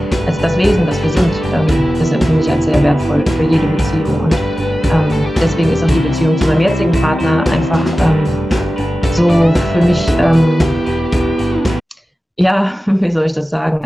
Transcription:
Already playing: G3 D4 G4 B4
0.11 G1 A3 D4 G4 B4, kick, snare, closed hi-hat
0.37 G1 D4 G4 B4, closed hi-hat
0.63 G1 A3 D4 G4 B4, kick, closed hi-hat
0.88 G1 D4 G4 A4 B4, closed hi-hat
1.02 G4
1.15 G1 G3 A3 D4 G4 A4 B4, kick, snare, closed hi-hat
1.43 F#1 G4, closed hi-hat
1.67 E1 E3 B3 E4 G4 B4, kick, closed hi-hat
1.95 closed hi-hat
2.20 E1 B3 E4 G4 B4, kick, snare, closed hi-hat
2.46 E1 E4 G4 B4, closed hi-hat
2.73 E1 B3 E4 G4 B4, kick, closed hi-hat
2.99 G1 E4 G4 B4, closed hi-hat
3.26 E1 E3 B3 E4 G4 B4, kick, snare, closed hi-hat
3.52 G1 G3 A3 D4 G4 B4, closed hi-hat
3.77 G1 G3 A3 D4 G4 B4, kick, closed hi-hat
4.05 E1, closed hi-hat
4.30 G1 A3 D4 G4 B4, kick, snare, closed hi-hat
4.57 G1 D4 G4 B4, closed hi-hat
4.82 G1 A3 D4 G4 B4, kick, closed hi-hat
5.08 G1 D4 G4 A4 B4, closed hi-hat
5.26 G4
5.34 G1 G3 A3 D4 G4 A4 B4, kick, snare, closed hi-hat
5.63 E1 G4, closed hi-hat
5.88 C2 C3 E3 G3 C4 E4 C5, kick, closed hi-hat
6.15 closed hi-hat
6.40 C2 G3 C4 E4 C5, kick, snare, closed hi-hat
6.67 C2 G3 C4 E4 C5, closed hi-hat
6.92 C2 G3 C4 E4 C5, kick, closed hi-hat
7.19 E2 G3 C4 E4 C5, closed hi-hat
7.44 C2 C3 E3 G3 C4 E4 C5, kick, snare, closed hi-hat
7.73 E2, snare
7.85 snare
7.97 G1 G3 A3 D4 G4 B4, kick, closed hi-hat
8.25 E1, closed hi-hat
8.49 G1 A3 D4 G4 B4, kick, snare, closed hi-hat
8.76 G1 D4 G4 B4, closed hi-hat
9.02 G1 A3 D4 G4 A4 B4, kick, closed hi-hat
9.17 B4
9.28 G1 D4 G4 B4 D5, closed hi-hat
9.42 E5
9.55 G1 G3 A3 D4 G4 B4, kick, snare, closed hi-hat
9.81 E1, closed hi-hat
9.95 snare
10.07 E1 E3 B3 E4 G4 B4, kick, closed hi-hat
10.23 D5
10.33 B4, closed hi-hat
10.60 E1 B3 E4 G4 B4, kick, snare, closed hi-hat
10.86 E1 E4 G4 B4, closed hi-hat
11.12 E1 B3 E4 G4 B4, kick, closed hi-hat
11.38 G1 E4 G4 B4, closed hi-hat
11.64 A1 E3 B3 E4 G4 B4, kick, snare, closed hi-hat

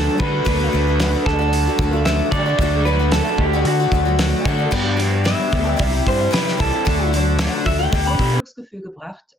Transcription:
Already playing: D3 F#3 A3 D4 F#4 A4
0.18 D3 F#3 A3 D4 F#4 A4 B4, kick
0.23 D3
0.45 D2 D3 F#3 A3 D4 F#4 B4, kick, open hi-hat
0.50 A4
0.72 D2 F#3 A3 D4 F#4
0.87 A3 D4 F#4
1.00 D3 F#3 A3 D4 F#4, snare, open hi-hat
1.13 A3 D4 F#4
1.26 D2 A4, kick, snare
1.39 A3 D4 F#4
1.53 open hi-hat
1.67 A3 D4 F#4
1.79 D2 F#3 A3 D4, kick
1.83 F#4
1.93 A3 D4 F#4
2.05 D3 F#3 A3 D4 F#4 E5, snare, open hi-hat
2.31 D3 F#3 A3 D4 F#4 A4 D5, kick
2.46 A3 D4 F#4
2.59 D2 D3 F#3 A3 D4 F#4 A4, kick, open hi-hat
2.85 F#3 A3 D4 F#4 B4
2.99 A3 D4 F#4
3.12 D3 F#3 A3 D4 F#4 A4, snare, open hi-hat
3.25 A3 D4 F#4
3.38 D2 G4, kick
3.53 A3 D4 F#4
3.65 D3 F#4, open hi-hat
3.80 A3 D4 F#4
3.92 D2 F#3 A3 D4 F#4, kick
4.05 A3 D4 F#4
4.19 D3 F#3 A3 D4 F#4, snare, open hi-hat
4.45 D3 F#3 A3 D4 F#4 A4, kick
4.58 A3 D4 F#4
4.71 G2 D3 G3 B3 D4 G4, kick, crash
4.97 G3 B3 D4 G4, open hi-hat
5.24 G2 D3 G3 B3 D4 G4 E5, snare, open hi-hat
5.51 D2 G3 B3 D4 G4, kick, open hi-hat
5.64 G3 B3 D4 G4
5.76 C2 C3 E3 G3 E4 G4, kick, open hi-hat
5.81 C3
5.91 G3 E4 G4
6.06 G2 G3 C5, kick, open hi-hat
6.31 C3 E3 G3 E4 G4 B4, snare, open hi-hat
6.48 snare
6.58 C2 E3 G3 E4 G4 A4, kick, open hi-hat
6.72 G3 E4 G4
6.85 D2 D3 F#3 A3 D4 F#4, kick, open hi-hat
7.13 F#3 A3 D4 F#4, open hi-hat
7.39 D3 F#3 A3 D4 F#4, snare, open hi-hat
7.65 D2 F#3 A3 D4 F#4 E5, kick, open hi-hat
7.79 A3 D4 F#4 G5
7.92 D2 D3 G3 B3 G4, kick, open hi-hat
8.05 G3 B3 G4 B5
8.19 B2 G3, kick, open hi-hat

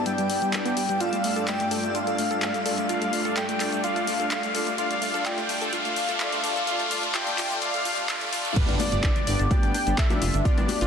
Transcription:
Already playing: G2 G3 B3 E4 D5 E6, riser
0.06 G3 B3 D4 G4 D5 G5, closed hi-hat, shaker
0.18 G3, closed hi-hat, shaker
0.29 B3 D4 G4 D5, open hi-hat, shaker
0.42 G3, closed hi-hat, shaker
0.53 G3, clap, closed hi-hat, shaker
0.65 B3 D4 G4 D5, closed hi-hat, shaker
0.77 G3, open hi-hat, shaker
0.89 G3, closed hi-hat, shaker
1.00 A3 D4 F4 D5 F5, closed hi-hat, shaker
1.13 A3, closed hi-hat, shaker
1.24 A3, open hi-hat, shaker
1.36 A3 D4 F4 A4 D5, closed hi-hat, shaker
1.47 A3 G5, clap, closed hi-hat, shaker
1.60 A3, closed hi-hat, shaker
1.71 A3 D4 F4 A4 D5, open hi-hat, shaker
1.83 A3, shaker
1.95 A3 D4 F4 D5 F5, closed hi-hat, shaker
2.07 A3, closed hi-hat, shaker
2.18 A3, open hi-hat, shaker
2.31 A3 D4 F4 A4 D5, closed hi-hat, shaker
2.42 A3, clap, closed hi-hat, shaker
2.54 A3, closed hi-hat, shaker
2.65 A3 D4 F4 A4 D5, open hi-hat, shaker
2.78 A3, closed hi-hat, shaker
2.89 A3 D4 F4 D5 F5, closed hi-hat, shaker
3.01 A3, closed hi-hat, shaker
3.13 A3, open hi-hat, shaker
3.25 A3 D4 F4 A4 D5, closed hi-hat, shaker
3.36 A3 G5, clap, closed hi-hat, shaker
3.49 A3, closed hi-hat, shaker
3.60 A3 D4 F4 A4 D5, clap, open hi-hat, shaker
3.72 A3, closed hi-hat, shaker
3.84 A3 D4 F4 D5 F5, closed hi-hat, shaker
3.96 A3, closed hi-hat, shaker
4.07 A3, open hi-hat, shaker
4.20 A3 D4 F4 A4 D5, closed hi-hat, shaker
4.31 A3, clap, closed hi-hat, shaker
4.43 A3, closed hi-hat, shaker
4.55 A3 D4 F4 A4 D5, open hi-hat, shaker
4.67 A3, closed hi-hat, shaker
4.78 A3 D4 F4 D5 F5, closed hi-hat, shaker
4.91 A3, closed hi-hat, shaker
5.02 A3, open hi-hat, shaker
5.14 A3 D4 F4 A4 D5, closed hi-hat, shaker
5.25 A3 D4 F4 D5 G5, clap, closed hi-hat, shaker
5.38 A3, closed hi-hat, shaker
5.49 A3, open hi-hat, shaker
5.61 A3 D4 F4 A4 D5, closed hi-hat, shaker
5.73 A3 D4 F4 D5 F5, closed hi-hat, shaker
5.85 A3, closed hi-hat, shaker
5.96 A3, open hi-hat, shaker
6.09 A3 D4 F4 A4 D5, closed hi-hat, shaker
6.20 A3 D4 F4 D5, clap, closed hi-hat, shaker
6.32 A3, closed hi-hat, shaker
6.44 A3, open hi-hat, shaker
6.56 A3 D4 F4 A4 D5, closed hi-hat, shaker
6.67 A3 D4 F4 D5 F5, closed hi-hat, shaker
6.80 A3, closed hi-hat, shaker
6.91 A3 D4 F4 D5, open hi-hat, shaker
7.03 A3, closed hi-hat, shaker
7.15 A3 D4 F4 D5 G5, clap, closed hi-hat, shaker
7.27 A3, closed hi-hat, shaker
7.38 A3 D4 F4 D5, clap, open hi-hat, shaker
7.50 A3, closed hi-hat, shaker
7.62 A3 D4 F4 D5 F5, closed hi-hat, swell, shaker
7.74 A3, closed hi-hat, shaker
7.85 A3 D4 F4 D5, open hi-hat, shaker
7.98 A3, closed hi-hat, shaker
8.09 A3 D4 F4 D5, clap, closed hi-hat, shaker
8.21 A3, closed hi-hat, shaker
8.33 A3 D4 F4 D5, open hi-hat, shaker
8.45 A3, closed hi-hat, shaker
8.56 G3 B3 D4 G4 B4 D5, kick, closed hi-hat, crash, impact, shaker
8.69 G1 D4, closed hi-hat, high bongo, shaker
8.79 D4 D5, open hi-hat, high conga, shaker
8.92 G1 B3 D4 G4 D5, closed hi-hat, shaker
9.03 D4, kick, clap, closed hi-hat, high bongo, shaker
9.16 D4, closed hi-hat, shaker
9.27 G1 B3 D4 G4 D5, open hi-hat, high bongo, shaker
9.39 G1 D4, closed hi-hat, shaker
9.51 B3 D4 G4 D5 G5, kick, closed hi-hat, high bongo, high conga, shaker
9.63 G1, closed hi-hat, shaker
9.74 D4, open hi-hat, high bongo, shaker
9.87 G1 B3 D4 G4 D5, closed hi-hat, shaker
9.98 A4 E5, kick, clap, closed hi-hat, shaker
10.10 B3 D4 G4 D5, closed hi-hat, high bongo, high conga, low conga, shaker
10.22 F1 F4, open hi-hat, shaker
10.33 G1 D4, closed hi-hat, high bongo, shaker
10.45 B3 D4 F4 G4 D5, kick, closed hi-hat, shaker
10.58 G1 D4, closed hi-hat, high bongo, shaker
10.68 D4, open hi-hat, high conga, shaker
10.81 G1 B3 D4 F4 G4 D5, closed hi-hat, high bongo, shaker

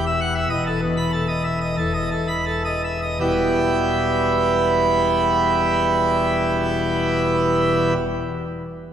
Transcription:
Already playing: E1 E2
0.07 E5
0.21 F#5
0.35 E5
0.50 E1 E2 D#5
0.66 A4
0.81 B2
0.97 B5
1.12 A4
1.28 D#5
1.44 E5
1.61 D#5
1.77 E1 E2 A4
1.94 D#5
2.11 A4
2.28 B5
2.46 A4
2.65 D#5
2.84 E5
3.02 D#5
3.20 E1 E2 B2 G3 B3 E4 G4

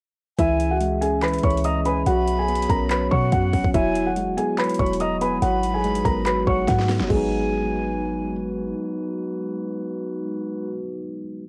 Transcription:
0.38 C#2 E3 C#4 E4 G#4 E5 G#5, kick, closed hi-hat
0.60 closed hi-hat
0.71 F#4 F#5
0.81 G#3, closed hi-hat
1.01 C#4 G#4 G#5, closed hi-hat
1.22 E3 B4 B5, clap, closed hi-hat
1.28 closed hi-hat
1.34 closed hi-hat
1.39 closed hi-hat
1.43 C#2 E3 C#5 B5 C#6, kick, closed hi-hat
1.50 closed hi-hat
1.57 closed hi-hat
1.64 D#5 A#5 D#6, closed hi-hat
1.85 C#4 B4 G#5 B5, closed hi-hat
2.06 B1 F#3 B3 F#4 C#5 F#5 B5, closed hi-hat
2.28 closed hi-hat
2.39 G#4 G#5
2.48 B3, closed hi-hat
2.55 closed hi-hat
2.62 closed hi-hat
2.69 B1 C#4 A#4 A#5, kick, closed hi-hat
2.90 F#3 B4 B5, clap, closed hi-hat
3.11 B2 F#3 C#5 F#5 C#6, kick
3.32 F#2 F#4 F#5, kick, closed hi-hat
3.53 B1 C#4, kick, open hi-hat
3.64 B1, kick
3.74 E1 F#3 G#3 E4 F#4 E5 G#5, kick, closed hi-hat
3.95 closed hi-hat
4.07 F#4 F#5
4.16 F#1 G#3, closed hi-hat
4.27 E1
4.37 B3 G#4 G#5, closed hi-hat
4.58 F#3 B4 B5, clap, closed hi-hat
4.64 closed hi-hat
4.69 closed hi-hat
4.74 closed hi-hat
4.79 E1 F#3 C#5 B5 C#6, kick
4.86 closed hi-hat
4.93 closed hi-hat
5.00 D#5 A#5 D#6, closed hi-hat
5.21 B3 B4 G#5 B5, closed hi-hat
5.42 G#1 F#3 D#4 F#4 B4 F#5 B5, closed hi-hat
5.63 closed hi-hat
5.74 G#4 G#5
5.84 G#3, closed hi-hat
5.95 closed hi-hat
6.05 G#1 B3 A#4 A#5, kick, closed hi-hat
6.26 F#3 B4 B5, clap, closed hi-hat
6.47 G#1 F#3 C#5 F#5 C#6, kick
6.68 G#2 F#4 F#5, kick, snare, closed hi-hat
6.79 snare
6.89 B3, snare, open hi-hat
7.00 F#1 F#3, snare
7.08 G#1 G#3 D#4 F#4 G#4 B4 G#5, kick, crash
7.12 B3
7.16 D#4

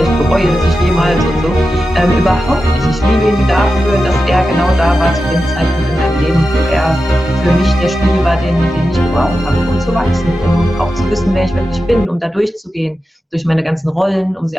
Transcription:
0.05 D#1 D#2 A#3 D#4 F#4 A#4 D#6
0.24 D#2 A#3 D#4
0.42 D#2 D#3 A#3 D#4 G#4
0.61 D#2 A#3 D#4
0.80 D#2 A#3 D#4
0.99 D#3
1.17 D#2 A#3 D#4
1.35 D#2 D#3 A#3 D#4
1.53 D#2 A#3 D#4 F#4 D#6
1.72 D#2 A#3 D#4
1.90 D#2
2.09 D#2 A#3 D#4
2.27 D#2 A#3 D#4 G#4 F6
2.46 D#2 A#3 D#4
2.64 D#2 A#3 D#4 F#4
2.83 D#2 D#3 A#3 D#4
3.00 C2 G3 C4 D#4 G4 C5 D#5 D#6
3.19 C2 C4 D#4
3.38 C2 C3 C4 D#4
3.56 C2 C4 D#4
3.74 C2 C4 D#4 F4
3.93 C3
4.11 C2 C4 D#4
4.31 C2 C3 C4 D#4
4.49 C2 C4 D#4 G4 G6
4.68 C2 C4 D#4
4.86 C2 D4
5.05 C2 C4 D#4
5.23 C2 C4 D#4
5.42 C2 C4 D#4
5.60 C2 C4 D#4 F4
5.79 C2 C3 C4 D#4
5.97 C2 G3 C4 D#4 G4 C5 D#5 F6
6.15 C2 C4 D#4
6.35 C2 C3 C4 D#4
6.53 C2 C4 D#4
6.72 C2 C4 D#4
6.90 C3
7.08 C2 C4 D#4
7.27 C2 C3 C4 D#4
7.46 C2 C4 D#4 G4 D#6
7.65 C2 C4 D#4
7.84 C2
8.01 C2 C4 D#4
8.20 C2 C4 D#4 F4
8.38 C2 C4 D#4
8.57 C2 C4 D#4
8.75 C2 C3 C4 D#4
8.94 F1 F2 G#3 C4 D4 F4 G#4 C5 F6
9.13 F2 C4 F4
9.31 F2 F3 C4 F4
9.50 F2 C4 F4
9.68 F2 C4 F4
9.87 F3
10.05 F2 C4 F4 G4 C6
10.23 F2 F3 C4 F4
10.41 F2 C4 F4 D6
10.60 F2 C4 F4
10.79 F2
10.97 F2 C4 F4 C6
11.15 F2 C4 F4 G#5
11.34 F2 C4 F4
11.53 F2 C4 F4
11.71 F2 F3 C4 F4 G5
11.89 F1 F2 G#3 C4 F4 G#4 C5 G#5

